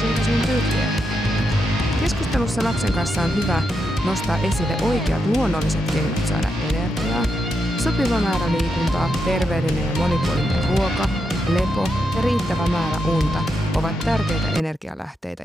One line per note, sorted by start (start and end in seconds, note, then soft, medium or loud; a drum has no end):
0.00 0.42 G#2 loud
0.00 0.45 G#2 medium
0.00 0.43 D#3 loud
0.00 0.45 D#3 medium
0.00 0.18 G#3 medium
0.00 0.30 G#3 medium
0.00 0.19 C4 loud
0.00 0.30 C4 loud
0.00 0.20 D#4 loud
0.00 0.29 D#4 loud
0.00 0.21 G#4 medium
0.00 0.28 G#4 loud
0.00 2.05 C5 medium
0.00 0.17 D#5 loud
0.00 2.03 D#5 medium
0.00 2.05 G#5 medium
0.00 2.04 D#6 medium
0.16 0.36 G#1 medium
0.16 0.35 G#3 medium
0.16 0.41 G5 loud
0.16 ride medium
0.20 0.34 C4 medium
0.20 0.33 D#4 medium
0.20 0.32 G#4 medium
0.30 0.43 G#3 medium
0.30 0.43 C4 medium
0.30 0.44 D#4 medium
0.30 0.47 G#4 medium
0.35 0.45 G#3 medium
0.35 0.46 C4 medium
0.35 0.46 D#4 medium
0.42 0.83 G#1 medium
0.42 0.99 G#2 loud
0.42 0.99 D#3 loud
0.42 0.69 G5 loud
0.42 snare loud
0.42 ride loud
0.46 0.71 G#3 loud
0.46 0.71 C4 loud
0.46 0.73 D#4 loud
0.46 0.74 G#4 loud
0.69 0.87 G#3 medium
0.69 0.86 C4 medium
0.69 1.48 G#5 loud
0.69 ride medium
0.74 0.86 D#4 medium
0.74 0.85 G#4 medium
0.85 1.14 C4 medium
0.85 1.12 D#4 medium
0.85 1.12 G#4 medium
0.85 muted distorted electric guitar stroke soft
0.89 1.13 G#3 medium
0.98 1.18 G#1 loud
0.98 kick loud
0.98 snare medium
1.13 1.25 G#3 medium
1.13 1.26 C4 medium
1.13 1.27 D#4 medium
1.13 1.28 G#4 medium
1.24 1.44 G#1 medium
1.24 1.41 G#3 medium
1.24 1.41 C4 medium
1.24 high tom medium
1.29 1.40 D#4 medium
1.29 1.38 G#4 loud
1.38 1.52 C4 medium
1.38 1.53 D#4 medium
1.38 1.54 G#4 medium
1.38 muted distorted electric guitar stroke medium
1.38 high tom medium
1.43 1.52 G#3 medium
1.51 1.71 G#1 medium
1.51 1.93 G#2 medium
1.51 1.94 D#3 loud
1.51 1.67 G#3 medium
1.51 1.66 C4 loud
1.51 1.66 D#4 loud
1.51 mid tom loud
1.55 1.65 G#4 loud
1.66 1.77 G#3 medium
1.66 1.79 C4 medium
1.66 1.79 D#4 medium
1.66 1.80 G#4 medium
1.79 1.99 A#1 medium
1.79 2.05 G#3 medium
1.79 2.06 C4 medium
1.79 2.06 D#4 medium
1.79 2.06 G#4 loud
1.79 floor tom loud
1.93 floor tom loud
2.06 2.23 C1 medium
2.06 2.32 C2 medium
2.06 3.43 C2 medium
2.06 2.33 G2 medium
2.06 2.33 C3 medium
2.06 kick loud
2.06 ride medium
2.33 2.50 A#1 medium
2.33 2.59 C2 medium
2.33 2.59 G2 medium
2.33 3.15 C3 medium
2.33 kick medium
2.33 ride medium
2.60 2.78 A#1 medium
2.60 2.86 C2 medium
2.60 2.86 G2 medium
2.60 3.97 D#4 medium
2.60 3.67 F5 medium
2.60 snare loud
2.60 ride medium
2.87 3.05 C1 medium
2.87 3.13 C2 medium
2.87 3.13 G2 medium
2.87 3.98 G3 medium
2.87 kick medium
2.87 ride medium
3.14 3.32 C1 medium
3.14 3.41 C2 medium
3.14 3.41 G2 medium
3.14 3.69 C3 medium
3.14 ride loud
3.41 3.59 C1 medium
3.41 3.68 C2 medium
3.41 3.68 G2 medium
3.41 3.98 G2 medium
3.41 ride medium
3.69 3.86 A#1 medium
3.69 3.95 C2 medium
3.69 3.95 G2 medium
3.69 3.98 C3 medium
3.69 3.97 D#5 medium
3.69 snare loud
3.69 ride medium
3.97 4.14 G#1 medium
3.97 4.23 G#2 medium
3.97 4.25 G#2 medium
3.97 4.24 D#3 medium
3.97 4.24 G#3 medium
3.97 4.11 C5 medium
3.97 kick medium
3.97 ride medium
4.13 4.52 A#4 medium
4.24 4.41 G#1 medium
4.24 4.50 G#2 medium
4.24 5.62 G#2 medium
4.24 4.50 D#3 medium
4.24 ride loud
4.52 4.69 D#1 medium
4.52 4.76 G#2 medium
4.52 4.77 D#3 medium
4.52 5.33 C4 medium
4.52 5.06 G#4 loud
4.52 kick medium
4.52 ride medium
4.78 4.96 G#1 medium
4.78 5.04 G#2 medium
4.78 5.04 D#3 medium
4.78 6.16 G#4 medium
4.78 snare loud
4.78 ride loud
5.06 5.23 G#2 medium
5.06 5.31 G#2 medium
5.06 5.31 D#3 medium
5.06 6.14 D#4 medium
5.06 kick medium
5.06 ride medium
5.34 5.51 G#1 medium
5.34 5.59 G#2 medium
5.34 5.59 D#3 medium
5.34 5.87 C4 medium
5.34 ride medium
5.61 5.78 G#1 medium
5.61 5.86 G#2 medium
5.61 5.86 D#3 medium
5.61 6.43 G#3 medium
5.61 ride medium
5.88 6.05 C2 medium
5.88 6.13 G#2 medium
5.88 6.14 D#3 medium
5.88 6.43 C4 medium
5.88 snare loud
5.88 ride medium
6.15 6.33 G#1 medium
6.15 6.40 G#2 medium
6.15 6.41 D#3 medium
6.15 6.43 D#4 medium
6.15 snare soft
6.15 ride medium
6.42 6.59 A#1 medium
6.42 7.79 A#2 medium
6.42 6.69 A#2 medium
6.42 6.69 F3 medium
6.42 6.69 A#3 medium
6.42 kick loud
6.42 ride medium
6.70 6.87 G#1 medium
6.70 6.94 A#2 medium
6.70 6.95 F3 medium
6.70 7.50 D4 medium
6.70 kick medium
6.70 ride medium
6.96 7.14 G#1 medium
6.96 7.21 A#2 medium
6.96 7.21 F3 medium
6.96 8.33 A#4 medium
6.96 8.03 F5 loud
6.96 snare loud
6.96 ride medium
7.24 7.41 A#1 medium
7.24 7.48 A#2 medium
7.24 7.49 F3 medium
7.24 8.31 F4 medium
7.24 kick medium
7.24 ride medium
7.51 7.68 A#1 medium
7.51 7.76 A#2 medium
7.51 7.76 F3 medium
7.51 8.04 D4 medium
7.51 ride loud
7.78 7.96 A#1 medium
7.78 8.03 A#2 medium
7.78 8.03 F3 medium
7.78 8.60 A#3 medium
7.78 ride medium
8.05 8.22 A#1 medium
8.05 8.30 A#2 medium
8.05 8.30 F3 medium
8.05 8.60 D4 medium
8.05 8.32 F5 medium
8.05 snare loud
8.05 ride medium
8.32 8.50 G1 medium
8.32 8.57 A#2 medium
8.32 8.57 F3 medium
8.32 8.60 F4 medium
8.32 8.47 C5 medium
8.32 snare soft
8.32 ride medium
8.47 8.87 A#4 medium
8.59 8.77 F1 medium
8.59 9.95 F2 medium
8.59 8.85 F2 medium
8.59 8.85 C3 medium
8.59 8.86 F3 medium
8.59 kick loud
8.59 ride medium
8.86 9.04 C1 medium
8.86 9.11 F2 medium
8.86 9.11 C3 medium
8.86 9.68 G#3 medium
8.86 9.41 C5 loud
8.86 kick medium
8.86 ride medium
9.14 9.31 F1 medium
9.14 9.38 F2 medium
9.14 9.38 C3 medium
9.14 10.50 F4 medium
9.14 snare loud
9.14 ride medium
9.40 9.66 F2 medium
9.40 9.58 F2 medium
9.40 9.66 C3 medium
9.40 10.50 C4 medium
9.40 kick medium
9.40 ride medium
9.67 9.85 F1 loud
9.67 9.93 F2 medium
9.67 9.92 C3 medium
9.67 10.22 G#3 medium
9.67 ride loud
9.95 10.13 F1 medium
9.95 10.21 F2 medium
9.95 10.21 C3 medium
9.95 10.78 F3 medium
9.95 10.09 A#4 medium
9.95 ride medium
10.11 10.23 C5 medium
10.23 10.41 G#1 medium
10.23 10.48 F2 medium
10.23 10.48 C3 medium
10.23 10.78 G#3 medium
10.23 10.37 D#5 medium
10.23 snare medium
10.36 11.42 F5 medium
10.36 high tom medium
10.50 10.68 D1 medium
10.50 10.75 F2 medium
10.50 10.75 C3 medium
10.50 10.78 C4 medium
10.50 mid tom medium
10.63 floor tom medium
10.76 10.93 C1 medium
10.76 11.02 C2 medium
10.76 11.03 G2 medium
10.76 11.04 C3 medium
10.76 kick loud
10.76 ride medium
11.03 11.21 A#1 medium
11.03 11.28 C2 medium
11.03 11.29 G2 medium
11.03 kick medium
11.03 ride medium
11.30 11.49 A#1 medium
11.30 11.56 C2 medium
11.30 11.56 G2 medium
11.30 snare loud
11.30 ride medium
11.47 11.59 D#5 medium
11.58 11.75 C1 medium
11.58 11.83 C2 medium
11.58 11.83 G2 medium
11.58 11.84 C5 medium
11.58 kick medium
11.58 ride medium
11.85 12.02 C1 medium
11.85 12.10 C2 medium
11.85 12.10 G2 medium
11.85 13.44 C5 medium
11.85 ride medium
12.12 12.29 C1 medium
12.12 12.37 C2 medium
12.12 12.37 G2 medium
12.12 ride medium
12.38 12.55 A#1 medium
12.38 12.64 C2 medium
12.38 12.64 G2 medium
12.38 snare loud
12.38 ride medium
12.65 12.83 G#1 medium
12.65 12.92 G#2 medium
12.65 12.91 D#3 loud
12.65 12.92 G#3 loud
12.65 kick loud
12.65 ride medium
12.92 13.09 G#1 medium
12.92 13.18 G#2 medium
12.92 13.18 D#3 medium
12.92 ride loud
13.20 13.37 D#1 medium
13.20 13.45 G#2 medium
13.20 13.46 D#3 medium
13.20 kick medium
13.20 ride medium
13.47 13.65 G#1 medium
13.47 13.72 G#2 medium
13.47 13.72 D#3 medium
13.47 snare loud
13.47 ride medium
13.74 13.92 G#2 medium
13.74 13.99 G#2 medium
13.74 13.99 D#3 medium
13.74 kick medium
13.74 ride medium
14.01 14.19 G#1 medium
14.01 14.27 G#2 medium
14.01 14.27 D#3 medium
14.01 14.15 F5 medium
14.01 ride loud
14.16 14.29 D#5 medium
14.29 14.46 G#1 medium
14.29 14.54 G#2 medium
14.29 14.54 D#3 medium
14.29 14.42 F5 medium
14.29 ride medium
14.43 14.55 F5 medium
14.55 14.60 C2 medium
14.55 14.60 G#2 medium
14.55 14.60 D#3 medium
14.55 14.60 D#5 medium
14.55 snare loud
14.55 ride medium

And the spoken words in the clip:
siitä syntyy kierre. Keskustelussa lapsen kanssa on hyvä nostaa esille oikeat luonnolliset keinot saada energiaa. Sopiva määrä liikuntaa, terveellinen ja monipuolinen ruoka, lepo ja riittävä määrä unta ovat tärkeitä energialähteitä